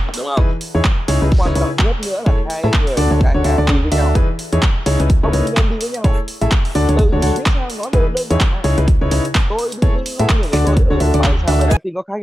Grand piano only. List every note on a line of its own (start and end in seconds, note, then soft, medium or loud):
0.37 0.48 E3 loud
0.37 0.48 D#4 medium
0.37 0.48 E4 medium
0.37 0.48 G#4 medium
0.37 0.48 B4 loud
0.75 0.83 E3 medium
0.75 0.83 D#4 medium
0.75 0.83 E4 medium
0.75 0.83 G#4 medium
0.75 0.83 C#5 medium
1.08 1.19 C#3 loud
1.08 1.19 D#4 medium
1.08 1.19 E4 medium
1.08 1.19 G#4 medium
1.08 1.19 C#5 loud
1.22 1.30 C#3 medium
1.22 1.30 D#4 medium
1.22 1.30 E4 medium
1.22 1.30 G#4 medium
1.22 1.30 B4 medium
1.45 1.53 C#3 medium
1.45 1.53 D#4 medium
1.45 1.53 E4 medium
1.45 1.53 B4 medium
1.45 1.53 C#5 medium
1.55 1.66 C#3 medium
1.55 1.66 D#4 medium
1.55 1.66 E4 medium
1.55 1.66 B4 medium
1.55 1.66 C#5 loud
2.26 2.37 A3 medium
2.26 2.37 E4 medium
2.26 2.37 G#4 medium
2.26 2.37 A4 medium
2.26 2.37 C#5 loud
2.64 2.72 A3 medium
2.64 2.72 E4 medium
2.64 2.72 G#4 medium
2.64 2.72 A4 medium
2.64 2.72 E5 medium
2.97 3.08 D3 medium
2.97 3.08 D4 medium
2.97 3.08 F#4 medium
2.97 3.08 A4 medium
2.97 3.08 D5 loud
3.11 3.19 D3 medium
3.11 3.19 D4 medium
3.11 3.19 F#4 medium
3.11 3.19 A4 medium
3.11 3.19 C#5 medium
3.34 3.42 D3 medium
3.34 3.42 D4 medium
3.34 3.42 F#4 medium
3.34 3.42 A4 medium
3.34 3.42 C#5 loud
3.44 3.55 D3 medium
3.44 3.55 D4 medium
3.44 3.55 F#4 medium
3.44 3.55 A4 medium
3.44 3.55 E5 medium
3.58 3.72 D3 medium
3.58 3.72 D4 medium
3.58 3.72 F#4 medium
3.58 3.72 A4 medium
3.58 3.72 D5 medium
3.92 4.13 D4 medium
3.92 4.13 F#4 medium
3.92 4.13 A4 medium
3.92 4.13 E5 loud
4.15 4.26 E3 loud
4.15 4.26 D#4 medium
4.15 4.26 E4 medium
4.15 4.26 G#4 medium
4.15 4.26 B4 loud
4.52 4.60 E3 medium
4.52 4.60 D#4 medium
4.52 4.60 E4 medium
4.52 4.60 G#4 medium
4.52 4.61 C#5 medium
4.86 4.97 C#3 loud
4.86 4.97 D#4 medium
4.86 4.97 E4 medium
4.86 4.97 G#4 medium
4.86 4.97 C#5 loud
5.00 5.08 C#3 medium
5.00 5.08 D#4 medium
5.00 5.08 E4 medium
5.00 5.08 G#4 medium
5.00 5.08 B4 medium
5.23 5.31 C#3 medium
5.23 5.31 D#4 medium
5.23 5.31 E4 medium
5.23 5.31 B4 medium
5.23 5.31 C#5 medium
5.33 5.44 C#3 medium
5.33 5.44 D#4 medium
5.33 5.44 E4 medium
5.33 5.44 B4 medium
5.33 5.44 C#5 loud
6.04 6.15 A3 loud
6.04 6.15 E4 medium
6.04 6.15 G#4 medium
6.04 6.15 A4 medium
6.04 6.15 C#5 loud
6.41 6.49 A3 medium
6.41 6.49 E4 medium
6.41 6.49 G#4 medium
6.41 6.49 A4 medium
6.41 6.49 E5 medium
6.75 6.86 D3 loud
6.75 6.86 D4 medium
6.75 6.86 F#4 medium
6.75 6.86 A4 medium
6.75 6.86 D5 loud
6.89 6.97 D3 medium
6.89 6.97 D4 medium
6.89 6.97 F#4 medium
6.89 6.97 A4 medium
6.89 6.97 C#5 medium
7.12 7.20 D3 medium
7.12 7.20 D4 medium
7.12 7.20 F#4 medium
7.12 7.20 A4 medium
7.12 7.20 C#5 loud
7.22 7.33 D3 medium
7.22 7.33 D4 medium
7.22 7.33 F#4 medium
7.22 7.33 A4 medium
7.22 7.33 C#5 loud
7.93 8.04 E3 medium
7.93 8.04 D#4 medium
7.93 8.04 E4 medium
7.93 8.04 G#4 medium
7.93 8.04 B4 loud
8.30 8.38 E3 medium
8.30 8.38 D#4 medium
8.30 8.38 E4 medium
8.30 8.38 G#4 medium
8.30 8.38 C#5 medium
8.64 8.75 C#3 loud
8.64 8.75 D#4 medium
8.64 8.75 E4 medium
8.64 8.75 G#4 medium
8.64 8.75 C#5 loud
8.78 8.86 C#3 medium
8.78 8.86 D#4 medium
8.78 8.86 E4 medium
8.78 8.86 G#4 medium
8.78 8.86 B4 medium
9.01 9.09 C#3 medium
9.01 9.09 D#4 medium
9.01 9.09 E4 medium
9.01 9.09 B4 medium
9.01 9.09 C#5 loud
9.11 9.22 C#3 medium
9.11 9.22 D#4 medium
9.11 9.22 E4 medium
9.11 9.22 B4 medium
9.11 9.22 C#5 loud
9.82 9.93 A3 loud
9.82 9.93 E4 medium
9.82 9.93 G#4 medium
9.82 9.93 A4 medium
9.82 9.93 C#5 loud
10.19 10.27 A3 medium
10.19 10.27 E4 medium
10.19 10.27 G#4 medium
10.19 10.27 A4 medium
10.19 10.27 E5 medium
10.53 10.64 D3 medium
10.53 10.64 D4 medium
10.53 10.64 F#4 medium
10.53 10.64 A4 medium
10.53 10.64 D5 loud
10.67 10.75 D3 medium
10.67 10.75 D4 medium
10.67 10.75 F#4 medium
10.67 10.75 A4 medium
10.67 10.75 C#5 medium
10.90 10.98 D3 medium
10.90 10.98 D4 medium
10.90 10.98 F#4 medium
10.90 10.98 A4 medium
10.90 10.98 C#5 loud
11.00 11.11 D3 medium
11.00 11.11 D4 medium
11.00 11.11 F#4 medium
11.00 11.11 A4 medium
11.00 11.11 E5 medium
11.14 11.28 D3 medium
11.14 11.28 D4 medium
11.14 11.28 F#4 medium
11.14 11.28 A4 medium
11.14 11.28 D5 loud
11.48 11.69 D4 medium
11.48 11.69 F#4 medium
11.48 11.69 A4 medium
11.48 11.69 E5 loud
11.71 11.77 E3 medium
11.71 11.77 D#4 medium
11.71 11.77 E4 medium
11.71 11.77 G#4 medium
11.71 11.77 B4 loud